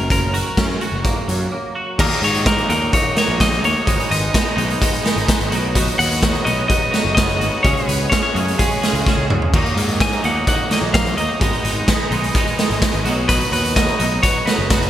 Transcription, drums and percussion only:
0.10 kick, closed hi-hat
0.34 closed hi-hat
0.57 kick, snare, closed hi-hat
0.81 closed hi-hat
1.04 kick, closed hi-hat
1.29 closed hi-hat
1.99 kick, crash
2.11 closed hi-hat
2.22 closed hi-hat
2.34 closed hi-hat
2.46 kick, snare, closed hi-hat
2.58 closed hi-hat
2.70 closed hi-hat
2.93 kick, closed hi-hat
3.16 snare, closed hi-hat
3.40 kick, snare, closed hi-hat
3.52 closed hi-hat
3.64 closed hi-hat
3.87 kick, closed hi-hat
4.00 closed hi-hat
4.11 closed hi-hat
4.34 kick, snare, closed hi-hat
4.58 closed hi-hat
4.70 closed hi-hat
4.82 kick, closed hi-hat
4.94 closed hi-hat
5.05 snare, closed hi-hat
5.17 closed hi-hat
5.28 kick, snare, closed hi-hat
5.40 closed hi-hat
5.52 closed hi-hat
5.75 kick, closed hi-hat
5.88 closed hi-hat
5.99 closed hi-hat
6.11 closed hi-hat
6.23 kick, snare, closed hi-hat
6.35 closed hi-hat
6.46 closed hi-hat
6.70 kick, closed hi-hat
6.94 snare, closed hi-hat
7.17 kick, snare, closed hi-hat
7.29 closed hi-hat
7.41 closed hi-hat
7.65 kick, closed hi-hat
7.77 closed hi-hat
7.89 closed hi-hat
8.12 kick, snare, closed hi-hat
8.36 closed hi-hat
8.48 closed hi-hat
8.59 kick, closed hi-hat
8.71 closed hi-hat
8.83 snare, closed hi-hat
8.95 closed hi-hat
9.06 kick, snare
9.30 mid tom
9.42 floor tom
9.54 kick, crash
9.66 closed hi-hat
9.77 closed hi-hat
9.89 closed hi-hat
10.00 kick, snare, closed hi-hat
10.12 closed hi-hat
10.24 closed hi-hat
10.47 kick, closed hi-hat
10.71 snare, closed hi-hat
10.94 kick, snare, closed hi-hat
11.06 closed hi-hat
11.18 closed hi-hat
11.41 kick, closed hi-hat
11.53 closed hi-hat
11.65 closed hi-hat
11.88 kick, snare, closed hi-hat
12.12 closed hi-hat
12.24 closed hi-hat
12.35 kick, closed hi-hat
12.47 closed hi-hat
12.59 snare, closed hi-hat
12.71 closed hi-hat
12.82 kick, snare, closed hi-hat
12.94 closed hi-hat
13.05 closed hi-hat
13.29 kick, closed hi-hat
13.41 closed hi-hat
13.53 closed hi-hat
13.64 closed hi-hat
13.76 kick, snare, closed hi-hat
13.88 closed hi-hat
14.00 closed hi-hat
14.23 kick, closed hi-hat
14.47 snare, closed hi-hat
14.70 kick, snare, closed hi-hat
14.82 closed hi-hat

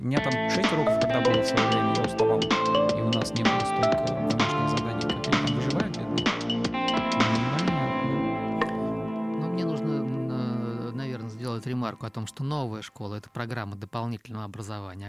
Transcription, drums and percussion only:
0.17 kick
0.32 closed hi-hat
0.54 kick, closed hi-hat
0.64 snare
1.01 kick, closed hi-hat
1.25 closed hi-hat
1.34 kick, claves
1.48 closed hi-hat
1.57 snare
1.72 closed hi-hat, claves
1.95 closed hi-hat
2.04 kick
2.19 closed hi-hat
2.42 kick, closed hi-hat, claves
2.51 snare
2.66 closed hi-hat
2.75 claves
2.89 kick, closed hi-hat
3.13 closed hi-hat, claves
3.22 kick
3.36 closed hi-hat
3.45 snare
3.60 kick, closed hi-hat
3.83 closed hi-hat
3.92 kick
4.07 closed hi-hat
4.30 kick, closed hi-hat
4.40 snare
4.77 kick, closed hi-hat
5.01 closed hi-hat
5.09 kick, claves
5.24 closed hi-hat
5.32 snare
5.47 closed hi-hat, claves
5.70 closed hi-hat
5.80 kick
5.94 closed hi-hat
6.18 kick, closed hi-hat, claves
6.26 snare
6.41 closed hi-hat
6.50 claves
6.65 kick, closed hi-hat
6.88 closed hi-hat, claves
6.97 kick
7.12 closed hi-hat
7.20 snare
7.35 kick, closed hi-hat
7.59 closed hi-hat
7.68 kick
8.62 cross-stick

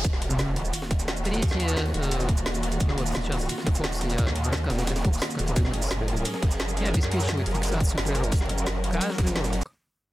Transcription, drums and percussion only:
0.05 kick, closed hi-hat, ride, shaker
0.13 snare
0.22 closed hi-hat, ride
0.30 shaker
0.39 snare, closed hi-hat, ride, shaker
0.56 closed hi-hat, ride
0.65 shaker
0.74 closed hi-hat, open hi-hat, shaker
0.82 snare
0.91 kick, closed hi-hat, ride
0.99 snare, shaker
1.08 snare, closed hi-hat, ride
1.17 shaker
1.25 snare, closed hi-hat, ride, shaker
1.34 snare, closed hi-hat, shaker
1.42 kick, closed hi-hat, ride, shaker
1.51 snare
1.60 closed hi-hat, ride
1.68 shaker
1.77 snare, closed hi-hat, ride, shaker
1.86 ride
1.94 closed hi-hat
2.03 ride, shaker
2.11 closed hi-hat, ride, shaker
2.20 snare, shaker
2.29 kick, closed hi-hat, ride
2.37 shaker
2.46 snare, closed hi-hat, ride
2.55 snare, shaker
2.63 closed hi-hat, ride, shaker
2.72 closed hi-hat, shaker
2.80 kick, closed hi-hat, ride, shaker
2.89 snare
2.98 closed hi-hat, ride
3.06 shaker
3.15 snare, closed hi-hat, ride, shaker
3.32 closed hi-hat, ride
3.41 shaker
3.49 closed hi-hat, open hi-hat, shaker
3.58 snare
3.67 kick, closed hi-hat, ride
3.75 snare, shaker
3.84 snare, closed hi-hat, ride
3.92 shaker
4.01 snare, closed hi-hat, ride, shaker
4.10 snare, closed hi-hat, shaker
4.18 kick, closed hi-hat, ride, shaker
4.27 snare
4.36 closed hi-hat, ride
4.44 shaker
4.53 snare, closed hi-hat, ride, shaker
4.70 snare, closed hi-hat, ride
4.79 snare, ride, shaker
4.87 snare, closed hi-hat, ride, shaker
4.96 snare, ride, shaker
5.05 kick, closed hi-hat, ride
5.13 shaker
5.22 snare, closed hi-hat, ride
5.30 snare, shaker
5.39 closed hi-hat, ride, shaker
5.48 closed hi-hat, shaker
5.56 kick, closed hi-hat, ride, shaker
5.65 snare
5.74 closed hi-hat, ride
5.82 shaker
5.91 snare, closed hi-hat, ride, shaker
6.08 closed hi-hat, ride
6.17 shaker
6.25 closed hi-hat, open hi-hat, shaker
6.34 snare
6.42 kick, closed hi-hat, ride
6.51 snare, shaker
6.60 snare, closed hi-hat, ride
6.68 shaker
6.77 snare, closed hi-hat, ride, shaker
6.86 snare, closed hi-hat, shaker
6.94 kick, closed hi-hat, ride, shaker
7.03 snare
7.11 closed hi-hat, ride
7.20 shaker
7.29 snare, closed hi-hat, ride, shaker
7.37 ride
7.46 closed hi-hat
7.55 ride, shaker
7.63 closed hi-hat, ride, shaker
7.72 snare, shaker
7.80 kick, closed hi-hat, ride
7.89 shaker
7.98 snare, closed hi-hat, ride
8.06 snare, shaker
8.15 closed hi-hat, ride, shaker
8.24 closed hi-hat, shaker
8.32 kick, closed hi-hat, ride, shaker
8.41 snare
8.49 closed hi-hat, ride
8.58 shaker
8.67 snare, closed hi-hat, ride, shaker
8.84 closed hi-hat, ride
8.93 shaker
9.01 closed hi-hat, open hi-hat, shaker
9.10 snare
9.18 kick, snare, closed hi-hat, ride
9.27 snare, ride, shaker
9.36 snare, closed hi-hat, ride
9.44 snare, ride, shaker
9.53 snare, closed hi-hat, ride, shaker

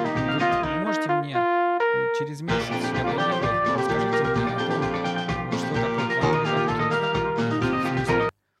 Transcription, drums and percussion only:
0.04 closed hi-hat, shekere
0.16 kick, closed hi-hat, shekere
0.39 cross-stick, closed hi-hat, shekere
0.52 kick, closed hi-hat
0.63 kick, crash
2.48 kick, crash, shekere
2.60 cross-stick, shekere
2.72 closed hi-hat, shekere
2.83 closed hi-hat, shekere
2.95 kick, closed hi-hat, shekere
3.08 cross-stick
3.18 closed hi-hat, shekere
3.30 closed hi-hat, shekere
3.42 kick, cross-stick, closed hi-hat, shekere
3.65 cross-stick, closed hi-hat, shekere
3.77 closed hi-hat, shekere
3.88 kick, closed hi-hat, shekere
4.12 cross-stick, closed hi-hat, shekere
4.24 kick, closed hi-hat
4.35 kick, closed hi-hat, shekere
4.47 cross-stick, shekere
4.58 closed hi-hat, shekere
4.70 closed hi-hat, shekere
4.82 kick, closed hi-hat, shekere
4.94 cross-stick
5.05 closed hi-hat, shekere
5.17 closed hi-hat, shekere
5.29 kick, cross-stick, closed hi-hat, shekere
5.52 cross-stick, closed hi-hat, shekere
5.64 closed hi-hat, shekere
5.74 kick, closed hi-hat, shekere
5.98 cross-stick, closed hi-hat, shekere
6.10 closed hi-hat
6.21 kick, closed hi-hat, shekere
6.33 cross-stick, shekere
6.45 closed hi-hat, shekere
6.57 closed hi-hat, shekere
6.68 kick, closed hi-hat, shekere
6.79 cross-stick
6.91 closed hi-hat, shekere
7.03 closed hi-hat, shekere
7.14 kick, cross-stick, closed hi-hat, shekere
7.38 cross-stick, closed hi-hat, shekere
7.49 closed hi-hat, shekere
7.61 kick, closed hi-hat, shekere
7.86 cross-stick, closed hi-hat
7.97 kick, closed hi-hat
8.08 kick, closed hi-hat, shekere
8.20 cross-stick, shekere

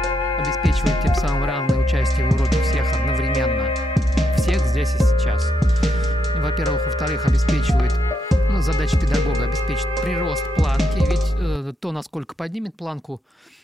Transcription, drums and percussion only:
0.04 closed hi-hat
0.45 closed hi-hat
0.65 kick, closed hi-hat
0.73 closed hi-hat
0.79 closed hi-hat
0.86 snare, closed hi-hat
1.07 kick, closed hi-hat
1.17 cross-stick
1.28 closed hi-hat
1.69 kick, closed hi-hat
2.10 closed hi-hat
2.31 kick, closed hi-hat
2.38 closed hi-hat
2.45 closed hi-hat
2.52 snare, closed hi-hat
2.73 closed hi-hat
2.93 closed hi-hat
3.35 closed hi-hat
3.76 closed hi-hat
3.97 kick, closed hi-hat, open hi-hat
4.02 closed hi-hat
4.07 closed hi-hat
4.12 closed hi-hat
4.17 snare, closed hi-hat
4.38 kick, closed hi-hat
4.43 closed hi-hat
4.48 cross-stick, closed hi-hat
4.54 closed hi-hat
4.59 closed hi-hat
5.00 kick, closed hi-hat
5.42 closed hi-hat
5.62 kick, closed hi-hat
5.69 closed hi-hat
5.76 closed hi-hat
5.83 snare, closed hi-hat
6.04 closed hi-hat
6.24 closed hi-hat
6.66 closed hi-hat
7.07 closed hi-hat
7.28 kick, closed hi-hat
7.35 closed hi-hat
7.42 closed hi-hat
7.49 snare, closed hi-hat
7.69 kick, closed hi-hat
7.80 cross-stick
7.90 closed hi-hat
8.31 kick, closed hi-hat
8.73 closed hi-hat
8.93 kick, closed hi-hat
9.00 closed hi-hat
9.07 closed hi-hat
9.14 snare, closed hi-hat
9.35 closed hi-hat
9.55 closed hi-hat
9.97 closed hi-hat
10.38 closed hi-hat
10.59 kick, closed hi-hat, open hi-hat
10.64 closed hi-hat
10.69 closed hi-hat
10.74 closed hi-hat
10.79 snare, closed hi-hat
11.00 kick, closed hi-hat
11.05 closed hi-hat
11.11 cross-stick, closed hi-hat
11.16 closed hi-hat
11.21 closed hi-hat

